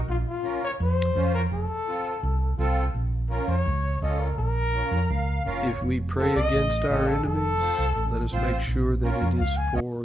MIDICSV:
0, 0, Header, 1, 4, 480
1, 0, Start_track
1, 0, Key_signature, -5, "minor"
1, 0, Tempo, 358209
1, 115, Time_signature, 4, 2, 24, 8
1, 13137, End_track
2, 0, Start_track
2, 0, Title_t, "Trumpet"
2, 0, Program_c, 0, 56
2, 125, Note_on_c, 0, 65, 90
2, 231, Note_off_c, 0, 65, 0
2, 374, Note_on_c, 0, 65, 86
2, 812, Note_off_c, 0, 65, 0
2, 860, Note_on_c, 0, 73, 101
2, 962, Note_off_c, 0, 73, 0
2, 1105, Note_on_c, 0, 72, 88
2, 1761, Note_off_c, 0, 72, 0
2, 1800, Note_on_c, 0, 70, 86
2, 1907, Note_off_c, 0, 70, 0
2, 2057, Note_on_c, 0, 69, 90
2, 3433, Note_off_c, 0, 69, 0
2, 4432, Note_on_c, 0, 70, 88
2, 4657, Note_off_c, 0, 70, 0
2, 4665, Note_on_c, 0, 73, 94
2, 5369, Note_off_c, 0, 73, 0
2, 5387, Note_on_c, 0, 75, 76
2, 5625, Note_on_c, 0, 70, 74
2, 5645, Note_off_c, 0, 75, 0
2, 5859, Note_off_c, 0, 70, 0
2, 5867, Note_on_c, 0, 70, 106
2, 7269, Note_off_c, 0, 70, 0
2, 8265, Note_on_c, 0, 69, 85
2, 8504, Note_off_c, 0, 69, 0
2, 8518, Note_on_c, 0, 75, 107
2, 9215, Note_off_c, 0, 75, 0
2, 9237, Note_on_c, 0, 75, 86
2, 9472, Note_on_c, 0, 69, 88
2, 9492, Note_off_c, 0, 75, 0
2, 9694, Note_off_c, 0, 69, 0
2, 9702, Note_on_c, 0, 69, 117
2, 11104, Note_off_c, 0, 69, 0
2, 12582, Note_on_c, 0, 77, 89
2, 12825, Note_on_c, 0, 80, 77
2, 12845, Note_off_c, 0, 77, 0
2, 13065, Note_on_c, 0, 75, 90
2, 13085, Note_off_c, 0, 80, 0
2, 13137, Note_off_c, 0, 75, 0
2, 13137, End_track
3, 0, Start_track
3, 0, Title_t, "Accordion"
3, 0, Program_c, 1, 21
3, 576, Note_on_c, 1, 61, 75
3, 586, Note_on_c, 1, 65, 67
3, 592, Note_on_c, 1, 70, 80
3, 922, Note_off_c, 1, 61, 0
3, 927, Note_off_c, 1, 65, 0
3, 929, Note_off_c, 1, 70, 0
3, 1543, Note_on_c, 1, 61, 69
3, 1549, Note_on_c, 1, 65, 62
3, 1557, Note_on_c, 1, 72, 86
3, 1886, Note_off_c, 1, 61, 0
3, 1888, Note_off_c, 1, 65, 0
3, 1893, Note_off_c, 1, 72, 0
3, 2511, Note_on_c, 1, 60, 72
3, 2514, Note_on_c, 1, 65, 62
3, 2517, Note_on_c, 1, 69, 71
3, 2850, Note_off_c, 1, 60, 0
3, 2851, Note_off_c, 1, 65, 0
3, 2853, Note_off_c, 1, 69, 0
3, 3466, Note_on_c, 1, 60, 79
3, 3468, Note_on_c, 1, 65, 83
3, 3476, Note_on_c, 1, 69, 95
3, 3807, Note_off_c, 1, 60, 0
3, 3808, Note_off_c, 1, 65, 0
3, 3812, Note_off_c, 1, 69, 0
3, 4416, Note_on_c, 1, 61, 62
3, 4420, Note_on_c, 1, 65, 61
3, 4431, Note_on_c, 1, 70, 77
3, 4763, Note_off_c, 1, 61, 0
3, 4765, Note_off_c, 1, 65, 0
3, 4770, Note_off_c, 1, 70, 0
3, 5390, Note_on_c, 1, 61, 77
3, 5394, Note_on_c, 1, 65, 65
3, 5397, Note_on_c, 1, 69, 73
3, 5730, Note_off_c, 1, 61, 0
3, 5731, Note_off_c, 1, 65, 0
3, 5733, Note_off_c, 1, 69, 0
3, 6351, Note_on_c, 1, 61, 71
3, 6355, Note_on_c, 1, 65, 67
3, 6360, Note_on_c, 1, 70, 75
3, 6596, Note_on_c, 1, 82, 80
3, 6690, Note_off_c, 1, 61, 0
3, 6692, Note_off_c, 1, 65, 0
3, 6695, Note_off_c, 1, 70, 0
3, 6820, Note_off_c, 1, 82, 0
3, 6831, Note_on_c, 1, 77, 88
3, 7280, Note_off_c, 1, 77, 0
3, 7313, Note_on_c, 1, 61, 76
3, 7318, Note_on_c, 1, 77, 67
3, 7320, Note_on_c, 1, 65, 78
3, 7324, Note_on_c, 1, 70, 91
3, 7541, Note_off_c, 1, 77, 0
3, 7563, Note_on_c, 1, 73, 73
3, 7651, Note_off_c, 1, 61, 0
3, 7654, Note_off_c, 1, 65, 0
3, 7656, Note_off_c, 1, 70, 0
3, 7783, Note_off_c, 1, 73, 0
3, 8274, Note_on_c, 1, 60, 74
3, 8280, Note_on_c, 1, 65, 69
3, 8288, Note_on_c, 1, 69, 75
3, 8611, Note_off_c, 1, 60, 0
3, 8614, Note_off_c, 1, 65, 0
3, 8618, Note_off_c, 1, 69, 0
3, 9232, Note_on_c, 1, 60, 77
3, 9241, Note_on_c, 1, 65, 70
3, 9246, Note_on_c, 1, 69, 81
3, 9570, Note_off_c, 1, 60, 0
3, 9574, Note_off_c, 1, 65, 0
3, 9577, Note_off_c, 1, 69, 0
3, 10194, Note_on_c, 1, 60, 72
3, 10198, Note_on_c, 1, 65, 64
3, 10199, Note_on_c, 1, 72, 79
3, 10530, Note_off_c, 1, 60, 0
3, 10532, Note_off_c, 1, 65, 0
3, 10533, Note_off_c, 1, 72, 0
3, 11144, Note_on_c, 1, 60, 86
3, 11155, Note_on_c, 1, 65, 73
3, 11155, Note_on_c, 1, 72, 97
3, 11485, Note_off_c, 1, 60, 0
3, 11490, Note_off_c, 1, 72, 0
3, 11491, Note_off_c, 1, 65, 0
3, 12101, Note_on_c, 1, 61, 82
3, 12105, Note_on_c, 1, 65, 75
3, 12111, Note_on_c, 1, 70, 90
3, 12443, Note_off_c, 1, 61, 0
3, 12445, Note_off_c, 1, 65, 0
3, 12448, Note_off_c, 1, 70, 0
3, 13056, Note_on_c, 1, 61, 71
3, 13065, Note_on_c, 1, 65, 65
3, 13068, Note_on_c, 1, 73, 81
3, 13137, Note_off_c, 1, 61, 0
3, 13137, Note_off_c, 1, 65, 0
3, 13137, Note_off_c, 1, 73, 0
3, 13137, End_track
4, 0, Start_track
4, 0, Title_t, "Fingered electric bass"
4, 0, Program_c, 2, 33
4, 109, Note_on_c, 2, 34, 96
4, 303, Note_off_c, 2, 34, 0
4, 1075, Note_on_c, 2, 41, 103
4, 1459, Note_off_c, 2, 41, 0
4, 1552, Note_on_c, 2, 41, 98
4, 1938, Note_off_c, 2, 41, 0
4, 2029, Note_on_c, 2, 29, 96
4, 2224, Note_off_c, 2, 29, 0
4, 2989, Note_on_c, 2, 36, 98
4, 3376, Note_off_c, 2, 36, 0
4, 3465, Note_on_c, 2, 36, 107
4, 3853, Note_off_c, 2, 36, 0
4, 3943, Note_on_c, 2, 34, 81
4, 4525, Note_off_c, 2, 34, 0
4, 4661, Note_on_c, 2, 41, 89
4, 4859, Note_off_c, 2, 41, 0
4, 4905, Note_on_c, 2, 37, 115
4, 5294, Note_off_c, 2, 37, 0
4, 5386, Note_on_c, 2, 37, 94
4, 5774, Note_off_c, 2, 37, 0
4, 5866, Note_on_c, 2, 34, 95
4, 6446, Note_off_c, 2, 34, 0
4, 6585, Note_on_c, 2, 41, 89
4, 6782, Note_off_c, 2, 41, 0
4, 6837, Note_on_c, 2, 37, 116
4, 7221, Note_off_c, 2, 37, 0
4, 7318, Note_on_c, 2, 30, 88
4, 7702, Note_off_c, 2, 30, 0
4, 7792, Note_on_c, 2, 29, 92
4, 8370, Note_off_c, 2, 29, 0
4, 8514, Note_on_c, 2, 36, 87
4, 8707, Note_off_c, 2, 36, 0
4, 8757, Note_on_c, 2, 33, 111
4, 9141, Note_off_c, 2, 33, 0
4, 9241, Note_on_c, 2, 33, 91
4, 9623, Note_off_c, 2, 33, 0
4, 9712, Note_on_c, 2, 29, 89
4, 10289, Note_off_c, 2, 29, 0
4, 10431, Note_on_c, 2, 36, 96
4, 10625, Note_off_c, 2, 36, 0
4, 10666, Note_on_c, 2, 33, 109
4, 11053, Note_off_c, 2, 33, 0
4, 11152, Note_on_c, 2, 33, 93
4, 11537, Note_off_c, 2, 33, 0
4, 11622, Note_on_c, 2, 34, 93
4, 12202, Note_off_c, 2, 34, 0
4, 12345, Note_on_c, 2, 41, 90
4, 12540, Note_off_c, 2, 41, 0
4, 12588, Note_on_c, 2, 37, 105
4, 12973, Note_off_c, 2, 37, 0
4, 13062, Note_on_c, 2, 37, 96
4, 13137, Note_off_c, 2, 37, 0
4, 13137, End_track
0, 0, End_of_file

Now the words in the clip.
If we pray against our enemies, let us make sure that it is for